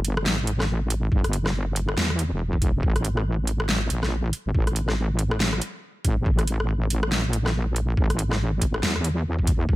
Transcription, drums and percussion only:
0.05 closed hi-hat
0.17 cross-stick
0.26 snare
0.47 closed hi-hat
0.60 cross-stick, snare
0.90 closed hi-hat
1.12 kick
1.24 cross-stick, closed hi-hat
1.33 closed hi-hat
1.46 cross-stick, snare
1.76 closed hi-hat
1.89 cross-stick
1.97 snare
2.10 cross-stick
2.19 closed hi-hat
2.53 kick
2.62 kick, closed hi-hat
2.83 kick
2.96 cross-stick, closed hi-hat
3.05 closed hi-hat
3.17 cross-stick
3.47 closed hi-hat
3.60 cross-stick
3.69 snare
3.90 closed hi-hat
4.03 cross-stick, snare
4.33 closed hi-hat
4.55 kick
4.67 cross-stick, closed hi-hat
4.76 closed hi-hat
4.89 cross-stick, snare
5.19 closed hi-hat
5.31 cross-stick
5.40 snare
5.53 cross-stick
5.62 closed hi-hat
6.05 kick, closed hi-hat
6.26 kick
6.39 cross-stick, closed hi-hat
6.47 closed hi-hat
6.60 cross-stick
6.90 closed hi-hat
7.03 cross-stick
7.12 snare
7.33 closed hi-hat
7.46 cross-stick, snare
7.76 closed hi-hat
7.97 kick
8.10 cross-stick, closed hi-hat
8.19 closed hi-hat
8.31 cross-stick, snare
8.62 kick, closed hi-hat
8.74 cross-stick
8.83 snare
8.96 cross-stick
9.04 closed hi-hat
9.39 kick
9.47 kick, closed hi-hat
9.69 kick

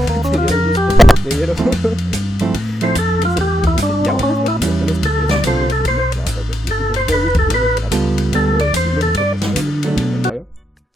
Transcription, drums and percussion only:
0.07 kick, ride
0.33 ride
0.48 kick, hi-hat pedal, ride
0.75 ride
0.90 kick, ride
1.16 ride
1.31 kick, hi-hat pedal, ride
1.57 ride
1.72 kick, ride
1.98 ride
2.13 kick, hi-hat pedal, ride
2.39 ride
2.54 kick, ride
2.81 ride
2.95 kick, hi-hat pedal, ride
3.22 ride
3.37 kick, ride
3.64 kick, ride
3.78 kick, hi-hat pedal, ride
4.05 ride
4.19 kick, ride
4.46 ride
4.61 kick, hi-hat pedal, ride
4.88 ride
5.03 kick, ride
5.29 snare, ride
5.44 kick, hi-hat pedal, ride
5.70 ride
5.85 kick, ride
6.12 ride
6.26 kick, hi-hat pedal, ride
6.53 ride
6.67 kick, ride
6.94 ride
7.08 kick, hi-hat pedal, ride
7.35 kick, ride
7.50 kick, ride
7.77 ride
7.91 kick, hi-hat pedal, ride
8.18 ride
8.32 kick, ride
8.59 ride
8.74 kick, hi-hat pedal, ride
9.01 ride
9.15 kick, ride
9.42 snare, ride
9.56 kick, hi-hat pedal, ride
9.83 ride
9.97 kick, ride
10.24 ride

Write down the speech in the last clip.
te, No me dieron, gustó. te dieron uno de- Sí, se los di- Es que ya vas advertido, al menos con ese nombre del tequila, ya vas advertido. Y por cierto, algo que quiero mencionar, quiero decirlo, no es por pasarme de bonito, pero me caga.